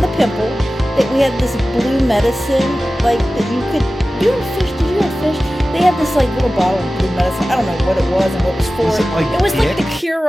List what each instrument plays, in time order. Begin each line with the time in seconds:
Already playing: overdriven electric guitar A2 E3 G3 C4 E4 A4
0.00 picked electric bass A1, clean electric guitar G3 E4, reed electric piano G4 A4 C5, closed hi-hat
0.19 picked electric bass A1, overdriven electric guitar A2 E3 G3 C4 E4 A4, clean electric guitar A3 F4, reed electric piano G4 A4 D5, snare, closed hi-hat
0.39 picked electric bass A1, clean electric guitar A#3 G4, reed electric piano G4 A4 C5, closed hi-hat
0.59 picked electric bass A1, overdriven electric guitar G3 C4 E4 A4, reed electric piano G4 A4 C5, kick, closed hi-hat
0.78 picked electric bass A1, overdriven electric guitar G3 C4 E4 A4, clean electric guitar E4 C5, reed electric piano G4 A4 C5, kick, closed hi-hat
0.99 picked electric bass C2, overdriven electric guitar A2 E3 G3 C4 E4 A4, reed electric piano G4 A4 D5, snare, closed hi-hat
1.19 picked electric bass A#1, clean electric guitar C4 A4, overdriven electric guitar C4 E4 A4, reed electric piano G4 A4 C5, open hi-hat
1.23 overdriven electric guitar G3
1.39 picked electric bass C2, overdriven electric guitar C3 G3 A#3 F4, reed electric piano F4 A#4 C5, clean electric guitar F4 A#4, kick, closed hi-hat
1.43 overdriven electric guitar G4
1.59 picked electric bass C2, clean electric guitar A3 F4, reed electric piano F4 A#4 D5, kick, snare, closed hi-hat
1.78 picked electric bass C2, overdriven electric guitar C3 G3 A#3 F4 G4, clean electric guitar A#3 G4, reed electric piano F4 A#4 D5, snare, closed hi-hat
1.99 picked electric bass C2, reed electric piano F4 A#4 C5 A#5, kick, closed hi-hat
2.19 picked electric bass C2, overdriven electric guitar G3 A#3 F4 G4, reed electric piano F4 A#4 C5 G5, clean electric guitar F4 A#4, kick, closed hi-hat
2.39 picked electric bass C2, reed electric piano F4 A#4 C5, overdriven electric guitar F4 G4, closed hi-hat
2.43 overdriven electric guitar A#3
2.58 picked electric bass D2, overdriven electric guitar C3 G3 A#3 F4 G4, reed electric piano F4 A#4 D5 F5, clean electric guitar F4 C5, snare, closed hi-hat
2.78 picked electric bass F1, overdriven electric guitar A#3 F4 G4, clean electric guitar E4 C5, reed electric piano F4 A#4 C5, closed hi-hat
2.98 picked electric bass G1, overdriven electric guitar G2 D3 F3 A#3 D4 G4, clean electric guitar A#3 G4, reed electric piano F4 G4 A#4, kick, closed hi-hat
3.19 picked electric bass G1, clean electric guitar G3 E4, reed electric piano F4 G4 A4, kick, closed hi-hat
3.38 picked electric bass G1, overdriven electric guitar G2 D3 F3 A#3 D4 G4, clean electric guitar A#3 F4, reed electric piano F4 G4 A#4, snare, closed hi-hat
3.60 picked electric bass G1, clean electric guitar A#3 G4, reed electric piano F4 G4 A4, closed hi-hat
3.79 picked electric bass G1, overdriven electric guitar F3 A#3 D4 G4, reed electric piano F4 G4 A#4, kick, closed hi-hat
3.98 picked electric bass G1, overdriven electric guitar F3 A#3 D4 G4, clean electric guitar D4 A#4, reed electric piano F4 G4 A4, kick, closed hi-hat
4.18 picked electric bass A1, overdriven electric guitar G2 D3 F3 A#3 D4 G4, reed electric piano F4 G4 A#4, snare, closed hi-hat
4.39 picked electric bass C2, overdriven electric guitar F3 A#3 D4 G4, clean electric guitar A#3 G4, reed electric piano F4 G4 C5, open hi-hat
4.58 picked electric bass D2, overdriven electric guitar D3 F3 C4 D4 A4, clean electric guitar C4 A4, reed electric piano D4 F4 C5, kick, closed hi-hat
4.80 picked electric bass D2, clean electric guitar A3 F4, reed electric piano D4 F4 A4, kick, closed hi-hat
4.99 picked electric bass D2, overdriven electric guitar D3 F3 C4 D4 A4, clean electric guitar C4 G4, reed electric piano D4 F4 C5, snare, closed hi-hat
5.20 picked electric bass D2, reed electric piano D4 F4 D5, closed hi-hat
5.39 picked electric bass D2, overdriven electric guitar F3 C4 D4 A4, clean electric guitar C4 A4, reed electric piano D4 F4 C5, kick, closed hi-hat
5.59 picked electric bass D2, overdriven electric guitar C4 D4 A4, reed electric piano D4 F4 D5 F5, kick, closed hi-hat
5.78 picked electric bass E2, overdriven electric guitar D3 F3 C4 D4 A4, reed electric piano D4 F4 C5 C6, clean electric guitar F4 C5, snare, closed hi-hat
5.99 picked electric bass G1, overdriven electric guitar C4 D4 A4, reed electric piano D4 F4 D5, clean electric guitar E4 C5, open hi-hat
6.19 picked electric bass A1, overdriven electric guitar A2 E3 G3 C4 E4 A4, reed electric piano C4 G4 A4, clean electric guitar C4 G4, kick, closed hi-hat
6.40 picked electric bass A1, clean electric guitar G3 E4, reed electric piano C4 G4 A4, kick, closed hi-hat
6.58 picked electric bass A1, overdriven electric guitar A2 E3 G3 C4 E4 A4, clean electric guitar A3 F4, reed electric piano C4 G4 A4, snare, closed hi-hat
6.80 picked electric bass A1, clean electric guitar A#3 G4, reed electric piano C4 G4 A4, closed hi-hat
6.97 picked electric bass A1, overdriven electric guitar G3 C4 E4 A4, reed electric piano C4 G4 A4, kick, closed hi-hat
7.18 picked electric bass A1, overdriven electric guitar G3 C4 E4 A4, reed electric piano C4 G4 A4, clean electric guitar E4 C5, kick, closed hi-hat
7.39 picked electric bass C2, overdriven electric guitar A2 E3 G3 C4 E4 A4, reed electric piano C4 G4 C5, snare, closed hi-hat
7.59 picked electric bass A#1, overdriven electric guitar G3 C4 E4 A4, reed electric piano C4 G4 A4, clean electric guitar C4 A4, open hi-hat
7.79 picked electric bass C2, overdriven electric guitar C3 G3 A#3 F4 G4, reed electric piano C4 F4 A#4, clean electric guitar F4 A#4, kick, closed hi-hat
8.00 picked electric bass C2, clean electric guitar A3 F4, reed electric piano C4 F4 A#4, kick, snare, closed hi-hat
8.19 picked electric bass C2, overdriven electric guitar C3 G3 A#3 F4 G4, clean electric guitar A#3 G4, reed electric piano C4 F4 A#4, snare, closed hi-hat
8.39 picked electric bass C2, reed electric piano C4 F4 A#4, kick, closed hi-hat
8.59 picked electric bass F1, overdriven electric guitar F3 C4 E4 A4, clean electric guitar C4 A4, reed electric piano E4 F4 A4, kick, closed hi-hat
8.79 picked electric bass F1, overdriven electric guitar C4 E4 A4, reed electric piano E4 F4 A4, closed hi-hat
8.99 picked electric bass G1, overdriven electric guitar F3 C4 E4 A4, reed electric piano E4 F4 A4, clean electric guitar E4 C5, snare, closed hi-hat
9.19 picked electric bass A1, overdriven electric guitar C4 E4 A4, reed electric piano E4 F4 G4, clean electric guitar E4 C5, closed hi-hat
9.39 picked electric bass A#1, overdriven electric guitar A#2 D3 F3 A#3 D4 G4, clean electric guitar F4 D5, kick, crash
9.59 picked electric bass A#1, overdriven electric guitar F3 A#3 D4 G4, clean electric guitar E4 C5, kick, snare, closed hi-hat
9.79 picked electric bass A#1, overdriven electric guitar A#2 D3 F3 A#3 D4 G4, clean electric guitar D4 A#4, snare, closed hi-hat